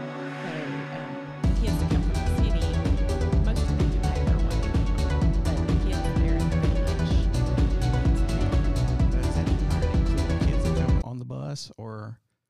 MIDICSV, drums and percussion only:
0, 0, Header, 1, 3, 480
1, 0, Start_track
1, 0, Tempo, 472441
1, 1460, Time_signature, 4, 2, 24, 8
1, 11199, End_track
2, 0, Start_track
2, 0, Title_t, "Shekere"
2, 1458, Note_on_c, 9, 82, 54
2, 1560, Note_off_c, 9, 82, 0
2, 1585, Note_on_c, 9, 82, 34
2, 1686, Note_off_c, 9, 82, 0
2, 1703, Note_on_c, 9, 82, 91
2, 1804, Note_off_c, 9, 82, 0
2, 1825, Note_on_c, 9, 82, 42
2, 1926, Note_off_c, 9, 82, 0
2, 1935, Note_on_c, 9, 82, 51
2, 2036, Note_off_c, 9, 82, 0
2, 2059, Note_on_c, 9, 82, 37
2, 2161, Note_off_c, 9, 82, 0
2, 2181, Note_on_c, 9, 82, 84
2, 2282, Note_off_c, 9, 82, 0
2, 2300, Note_on_c, 9, 82, 37
2, 2402, Note_off_c, 9, 82, 0
2, 2422, Note_on_c, 9, 82, 54
2, 2523, Note_off_c, 9, 82, 0
2, 2534, Note_on_c, 9, 82, 35
2, 2636, Note_off_c, 9, 82, 0
2, 2651, Note_on_c, 9, 82, 95
2, 2753, Note_off_c, 9, 82, 0
2, 2784, Note_on_c, 9, 82, 44
2, 2885, Note_off_c, 9, 82, 0
2, 2900, Note_on_c, 9, 82, 53
2, 3002, Note_off_c, 9, 82, 0
2, 3024, Note_on_c, 9, 82, 35
2, 3125, Note_off_c, 9, 82, 0
2, 3140, Note_on_c, 9, 82, 90
2, 3241, Note_off_c, 9, 82, 0
2, 3258, Note_on_c, 9, 82, 36
2, 3360, Note_off_c, 9, 82, 0
2, 3379, Note_on_c, 9, 82, 50
2, 3480, Note_off_c, 9, 82, 0
2, 3502, Note_on_c, 9, 82, 35
2, 3603, Note_off_c, 9, 82, 0
2, 3625, Note_on_c, 9, 82, 105
2, 3726, Note_off_c, 9, 82, 0
2, 3748, Note_on_c, 9, 82, 38
2, 3850, Note_off_c, 9, 82, 0
2, 3863, Note_on_c, 9, 82, 55
2, 3965, Note_off_c, 9, 82, 0
2, 3978, Note_on_c, 9, 82, 36
2, 4080, Note_off_c, 9, 82, 0
2, 4099, Note_on_c, 9, 82, 102
2, 4201, Note_off_c, 9, 82, 0
2, 4216, Note_on_c, 9, 82, 45
2, 4318, Note_off_c, 9, 82, 0
2, 4342, Note_on_c, 9, 82, 56
2, 4444, Note_off_c, 9, 82, 0
2, 4461, Note_on_c, 9, 82, 40
2, 4562, Note_off_c, 9, 82, 0
2, 4585, Note_on_c, 9, 82, 105
2, 4687, Note_off_c, 9, 82, 0
2, 4704, Note_on_c, 9, 82, 46
2, 4805, Note_off_c, 9, 82, 0
2, 4826, Note_on_c, 9, 82, 49
2, 4927, Note_off_c, 9, 82, 0
2, 4942, Note_on_c, 9, 82, 41
2, 5044, Note_off_c, 9, 82, 0
2, 5064, Note_on_c, 9, 82, 97
2, 5165, Note_off_c, 9, 82, 0
2, 5185, Note_on_c, 9, 82, 42
2, 5286, Note_off_c, 9, 82, 0
2, 5302, Note_on_c, 9, 82, 61
2, 5403, Note_off_c, 9, 82, 0
2, 5418, Note_on_c, 9, 82, 39
2, 5520, Note_off_c, 9, 82, 0
2, 5544, Note_on_c, 9, 82, 91
2, 5646, Note_off_c, 9, 82, 0
2, 5653, Note_on_c, 9, 82, 39
2, 5755, Note_off_c, 9, 82, 0
2, 5788, Note_on_c, 9, 82, 55
2, 5890, Note_off_c, 9, 82, 0
2, 5895, Note_on_c, 9, 82, 38
2, 5996, Note_off_c, 9, 82, 0
2, 6021, Note_on_c, 9, 82, 93
2, 6122, Note_off_c, 9, 82, 0
2, 6142, Note_on_c, 9, 82, 43
2, 6244, Note_off_c, 9, 82, 0
2, 6262, Note_on_c, 9, 82, 52
2, 6364, Note_off_c, 9, 82, 0
2, 6383, Note_on_c, 9, 82, 39
2, 6485, Note_off_c, 9, 82, 0
2, 6498, Note_on_c, 9, 82, 91
2, 6600, Note_off_c, 9, 82, 0
2, 6618, Note_on_c, 9, 82, 39
2, 6719, Note_off_c, 9, 82, 0
2, 6743, Note_on_c, 9, 82, 60
2, 6844, Note_off_c, 9, 82, 0
2, 6869, Note_on_c, 9, 82, 42
2, 6971, Note_off_c, 9, 82, 0
2, 6983, Note_on_c, 9, 82, 97
2, 7085, Note_off_c, 9, 82, 0
2, 7105, Note_on_c, 9, 82, 42
2, 7206, Note_off_c, 9, 82, 0
2, 7220, Note_on_c, 9, 82, 57
2, 7322, Note_off_c, 9, 82, 0
2, 7340, Note_on_c, 9, 82, 36
2, 7442, Note_off_c, 9, 82, 0
2, 7450, Note_on_c, 9, 82, 106
2, 7552, Note_off_c, 9, 82, 0
2, 7582, Note_on_c, 9, 82, 39
2, 7683, Note_off_c, 9, 82, 0
2, 7706, Note_on_c, 9, 82, 52
2, 7808, Note_off_c, 9, 82, 0
2, 7824, Note_on_c, 9, 82, 39
2, 7926, Note_off_c, 9, 82, 0
2, 7950, Note_on_c, 9, 82, 95
2, 8052, Note_off_c, 9, 82, 0
2, 8063, Note_on_c, 9, 82, 44
2, 8165, Note_off_c, 9, 82, 0
2, 8182, Note_on_c, 9, 82, 50
2, 8284, Note_off_c, 9, 82, 0
2, 8296, Note_on_c, 9, 82, 37
2, 8398, Note_off_c, 9, 82, 0
2, 8417, Note_on_c, 9, 82, 101
2, 8519, Note_off_c, 9, 82, 0
2, 8537, Note_on_c, 9, 82, 44
2, 8639, Note_off_c, 9, 82, 0
2, 8659, Note_on_c, 9, 82, 57
2, 8761, Note_off_c, 9, 82, 0
2, 8781, Note_on_c, 9, 82, 36
2, 8882, Note_off_c, 9, 82, 0
2, 8898, Note_on_c, 9, 82, 98
2, 9000, Note_off_c, 9, 82, 0
2, 9029, Note_on_c, 9, 82, 39
2, 9131, Note_off_c, 9, 82, 0
2, 9138, Note_on_c, 9, 82, 51
2, 9240, Note_off_c, 9, 82, 0
2, 9254, Note_on_c, 9, 82, 34
2, 9356, Note_off_c, 9, 82, 0
2, 9377, Note_on_c, 9, 82, 93
2, 9479, Note_off_c, 9, 82, 0
2, 9501, Note_on_c, 9, 82, 44
2, 9603, Note_off_c, 9, 82, 0
2, 9614, Note_on_c, 9, 82, 56
2, 9715, Note_off_c, 9, 82, 0
2, 9746, Note_on_c, 9, 82, 39
2, 9848, Note_off_c, 9, 82, 0
2, 9864, Note_on_c, 9, 82, 84
2, 9966, Note_off_c, 9, 82, 0
2, 9977, Note_on_c, 9, 82, 40
2, 10078, Note_off_c, 9, 82, 0
2, 10101, Note_on_c, 9, 82, 59
2, 10203, Note_off_c, 9, 82, 0
2, 10225, Note_on_c, 9, 82, 41
2, 10326, Note_off_c, 9, 82, 0
2, 10338, Note_on_c, 9, 82, 90
2, 10440, Note_off_c, 9, 82, 0
2, 10459, Note_on_c, 9, 82, 38
2, 10561, Note_off_c, 9, 82, 0
2, 10573, Note_on_c, 9, 82, 52
2, 10675, Note_off_c, 9, 82, 0
2, 10699, Note_on_c, 9, 82, 32
2, 10800, Note_off_c, 9, 82, 0
2, 10819, Note_on_c, 9, 82, 86
2, 10921, Note_off_c, 9, 82, 0
2, 10948, Note_on_c, 9, 82, 38
2, 11050, Note_off_c, 9, 82, 0
2, 11059, Note_on_c, 9, 82, 54
2, 11161, Note_off_c, 9, 82, 0
2, 11199, End_track
3, 0, Start_track
3, 0, Title_t, "Drums"
3, 1460, Note_on_c, 9, 36, 118
3, 1460, Note_on_c, 9, 42, 66
3, 1460, Note_on_c, 9, 49, 101
3, 1561, Note_off_c, 9, 42, 0
3, 1561, Note_off_c, 9, 49, 0
3, 1562, Note_off_c, 9, 36, 0
3, 1581, Note_on_c, 9, 42, 46
3, 1682, Note_off_c, 9, 42, 0
3, 1699, Note_on_c, 9, 46, 104
3, 1800, Note_off_c, 9, 46, 0
3, 1820, Note_on_c, 9, 42, 46
3, 1922, Note_off_c, 9, 42, 0
3, 1939, Note_on_c, 9, 38, 127
3, 1939, Note_on_c, 9, 42, 72
3, 1940, Note_on_c, 9, 36, 125
3, 2041, Note_off_c, 9, 38, 0
3, 2041, Note_off_c, 9, 42, 0
3, 2042, Note_off_c, 9, 36, 0
3, 2059, Note_on_c, 9, 42, 47
3, 2161, Note_off_c, 9, 42, 0
3, 2179, Note_on_c, 9, 46, 106
3, 2281, Note_off_c, 9, 46, 0
3, 2299, Note_on_c, 9, 42, 45
3, 2401, Note_off_c, 9, 42, 0
3, 2419, Note_on_c, 9, 42, 54
3, 2420, Note_on_c, 9, 36, 124
3, 2521, Note_off_c, 9, 36, 0
3, 2521, Note_off_c, 9, 42, 0
3, 2539, Note_on_c, 9, 42, 48
3, 2640, Note_off_c, 9, 42, 0
3, 2658, Note_on_c, 9, 46, 105
3, 2759, Note_off_c, 9, 46, 0
3, 2778, Note_on_c, 9, 42, 48
3, 2880, Note_off_c, 9, 42, 0
3, 2898, Note_on_c, 9, 38, 123
3, 2898, Note_on_c, 9, 42, 72
3, 2900, Note_on_c, 9, 36, 126
3, 3000, Note_off_c, 9, 38, 0
3, 3000, Note_off_c, 9, 42, 0
3, 3001, Note_off_c, 9, 36, 0
3, 3019, Note_on_c, 9, 42, 45
3, 3121, Note_off_c, 9, 42, 0
3, 3139, Note_on_c, 9, 46, 104
3, 3240, Note_off_c, 9, 46, 0
3, 3260, Note_on_c, 9, 42, 48
3, 3362, Note_off_c, 9, 42, 0
3, 3378, Note_on_c, 9, 42, 66
3, 3379, Note_on_c, 9, 36, 122
3, 3480, Note_off_c, 9, 42, 0
3, 3481, Note_off_c, 9, 36, 0
3, 3500, Note_on_c, 9, 42, 44
3, 3601, Note_off_c, 9, 42, 0
3, 3619, Note_on_c, 9, 46, 110
3, 3721, Note_off_c, 9, 46, 0
3, 3741, Note_on_c, 9, 42, 46
3, 3843, Note_off_c, 9, 42, 0
3, 3859, Note_on_c, 9, 38, 126
3, 3859, Note_on_c, 9, 42, 73
3, 3860, Note_on_c, 9, 36, 120
3, 3961, Note_off_c, 9, 36, 0
3, 3961, Note_off_c, 9, 38, 0
3, 3961, Note_off_c, 9, 42, 0
3, 3980, Note_on_c, 9, 42, 45
3, 4082, Note_off_c, 9, 42, 0
3, 4099, Note_on_c, 9, 46, 113
3, 4201, Note_off_c, 9, 46, 0
3, 4220, Note_on_c, 9, 42, 47
3, 4322, Note_off_c, 9, 42, 0
3, 4339, Note_on_c, 9, 42, 54
3, 4340, Note_on_c, 9, 36, 127
3, 4441, Note_off_c, 9, 36, 0
3, 4441, Note_off_c, 9, 42, 0
3, 4461, Note_on_c, 9, 42, 49
3, 4562, Note_off_c, 9, 42, 0
3, 4579, Note_on_c, 9, 46, 107
3, 4681, Note_off_c, 9, 46, 0
3, 4701, Note_on_c, 9, 42, 46
3, 4803, Note_off_c, 9, 42, 0
3, 4820, Note_on_c, 9, 36, 127
3, 4821, Note_on_c, 9, 38, 123
3, 4821, Note_on_c, 9, 42, 69
3, 4921, Note_off_c, 9, 36, 0
3, 4922, Note_off_c, 9, 38, 0
3, 4922, Note_off_c, 9, 42, 0
3, 4941, Note_on_c, 9, 42, 44
3, 5042, Note_off_c, 9, 42, 0
3, 5060, Note_on_c, 9, 46, 106
3, 5162, Note_off_c, 9, 46, 0
3, 5180, Note_on_c, 9, 42, 46
3, 5281, Note_off_c, 9, 42, 0
3, 5299, Note_on_c, 9, 42, 65
3, 5300, Note_on_c, 9, 36, 123
3, 5400, Note_off_c, 9, 42, 0
3, 5402, Note_off_c, 9, 36, 0
3, 5420, Note_on_c, 9, 42, 44
3, 5521, Note_off_c, 9, 42, 0
3, 5539, Note_on_c, 9, 46, 112
3, 5640, Note_off_c, 9, 46, 0
3, 5659, Note_on_c, 9, 42, 43
3, 5761, Note_off_c, 9, 42, 0
3, 5778, Note_on_c, 9, 38, 127
3, 5778, Note_on_c, 9, 42, 66
3, 5780, Note_on_c, 9, 36, 127
3, 5880, Note_off_c, 9, 38, 0
3, 5880, Note_off_c, 9, 42, 0
3, 5882, Note_off_c, 9, 36, 0
3, 5900, Note_on_c, 9, 42, 41
3, 6002, Note_off_c, 9, 42, 0
3, 6020, Note_on_c, 9, 46, 113
3, 6122, Note_off_c, 9, 46, 0
3, 6141, Note_on_c, 9, 42, 45
3, 6243, Note_off_c, 9, 42, 0
3, 6260, Note_on_c, 9, 36, 127
3, 6260, Note_on_c, 9, 42, 50
3, 6361, Note_off_c, 9, 42, 0
3, 6362, Note_off_c, 9, 36, 0
3, 6380, Note_on_c, 9, 42, 46
3, 6482, Note_off_c, 9, 42, 0
3, 6499, Note_on_c, 9, 46, 110
3, 6601, Note_off_c, 9, 46, 0
3, 6620, Note_on_c, 9, 42, 45
3, 6722, Note_off_c, 9, 42, 0
3, 6740, Note_on_c, 9, 36, 126
3, 6740, Note_on_c, 9, 38, 123
3, 6740, Note_on_c, 9, 42, 64
3, 6842, Note_off_c, 9, 36, 0
3, 6842, Note_off_c, 9, 38, 0
3, 6842, Note_off_c, 9, 42, 0
3, 6861, Note_on_c, 9, 42, 42
3, 6963, Note_off_c, 9, 42, 0
3, 6980, Note_on_c, 9, 46, 111
3, 7081, Note_off_c, 9, 46, 0
3, 7101, Note_on_c, 9, 42, 44
3, 7203, Note_off_c, 9, 42, 0
3, 7220, Note_on_c, 9, 36, 123
3, 7221, Note_on_c, 9, 42, 63
3, 7322, Note_off_c, 9, 36, 0
3, 7323, Note_off_c, 9, 42, 0
3, 7342, Note_on_c, 9, 42, 44
3, 7443, Note_off_c, 9, 42, 0
3, 7461, Note_on_c, 9, 46, 109
3, 7563, Note_off_c, 9, 46, 0
3, 7582, Note_on_c, 9, 42, 42
3, 7683, Note_off_c, 9, 42, 0
3, 7700, Note_on_c, 9, 36, 127
3, 7701, Note_on_c, 9, 38, 125
3, 7701, Note_on_c, 9, 42, 64
3, 7802, Note_off_c, 9, 36, 0
3, 7803, Note_off_c, 9, 38, 0
3, 7803, Note_off_c, 9, 42, 0
3, 7823, Note_on_c, 9, 42, 43
3, 7925, Note_off_c, 9, 42, 0
3, 7941, Note_on_c, 9, 46, 106
3, 8043, Note_off_c, 9, 46, 0
3, 8062, Note_on_c, 9, 42, 43
3, 8163, Note_off_c, 9, 42, 0
3, 8180, Note_on_c, 9, 36, 127
3, 8181, Note_on_c, 9, 42, 50
3, 8282, Note_off_c, 9, 36, 0
3, 8283, Note_off_c, 9, 42, 0
3, 8302, Note_on_c, 9, 42, 46
3, 8403, Note_off_c, 9, 42, 0
3, 8421, Note_on_c, 9, 46, 107
3, 8523, Note_off_c, 9, 46, 0
3, 8542, Note_on_c, 9, 42, 43
3, 8644, Note_off_c, 9, 42, 0
3, 8660, Note_on_c, 9, 36, 127
3, 8660, Note_on_c, 9, 38, 121
3, 8660, Note_on_c, 9, 42, 64
3, 8762, Note_off_c, 9, 36, 0
3, 8762, Note_off_c, 9, 38, 0
3, 8762, Note_off_c, 9, 42, 0
3, 8782, Note_on_c, 9, 42, 42
3, 8883, Note_off_c, 9, 42, 0
3, 8900, Note_on_c, 9, 46, 107
3, 9001, Note_off_c, 9, 46, 0
3, 9020, Note_on_c, 9, 42, 44
3, 9122, Note_off_c, 9, 42, 0
3, 9139, Note_on_c, 9, 42, 61
3, 9140, Note_on_c, 9, 36, 119
3, 9240, Note_off_c, 9, 42, 0
3, 9241, Note_off_c, 9, 36, 0
3, 9261, Note_on_c, 9, 42, 44
3, 9363, Note_off_c, 9, 42, 0
3, 9380, Note_on_c, 9, 46, 107
3, 9481, Note_off_c, 9, 46, 0
3, 9501, Note_on_c, 9, 42, 42
3, 9603, Note_off_c, 9, 42, 0
3, 9620, Note_on_c, 9, 36, 116
3, 9621, Note_on_c, 9, 38, 118
3, 9621, Note_on_c, 9, 42, 67
3, 9721, Note_off_c, 9, 36, 0
3, 9723, Note_off_c, 9, 38, 0
3, 9723, Note_off_c, 9, 42, 0
3, 9742, Note_on_c, 9, 42, 40
3, 9843, Note_off_c, 9, 42, 0
3, 9861, Note_on_c, 9, 46, 106
3, 9962, Note_off_c, 9, 46, 0
3, 9981, Note_on_c, 9, 42, 43
3, 10083, Note_off_c, 9, 42, 0
3, 10099, Note_on_c, 9, 36, 120
3, 10100, Note_on_c, 9, 42, 50
3, 10201, Note_off_c, 9, 36, 0
3, 10202, Note_off_c, 9, 42, 0
3, 10220, Note_on_c, 9, 42, 44
3, 10322, Note_off_c, 9, 42, 0
3, 10340, Note_on_c, 9, 46, 111
3, 10441, Note_off_c, 9, 46, 0
3, 10461, Note_on_c, 9, 42, 44
3, 10562, Note_off_c, 9, 42, 0
3, 10579, Note_on_c, 9, 36, 123
3, 10581, Note_on_c, 9, 38, 114
3, 10581, Note_on_c, 9, 42, 66
3, 10681, Note_off_c, 9, 36, 0
3, 10682, Note_off_c, 9, 38, 0
3, 10682, Note_off_c, 9, 42, 0
3, 10700, Note_on_c, 9, 42, 41
3, 10802, Note_off_c, 9, 42, 0
3, 10819, Note_on_c, 9, 46, 107
3, 10921, Note_off_c, 9, 46, 0
3, 10941, Note_on_c, 9, 42, 44
3, 11043, Note_off_c, 9, 42, 0
3, 11059, Note_on_c, 9, 36, 119
3, 11061, Note_on_c, 9, 42, 64
3, 11161, Note_off_c, 9, 36, 0
3, 11162, Note_off_c, 9, 42, 0
3, 11199, End_track
0, 0, End_of_file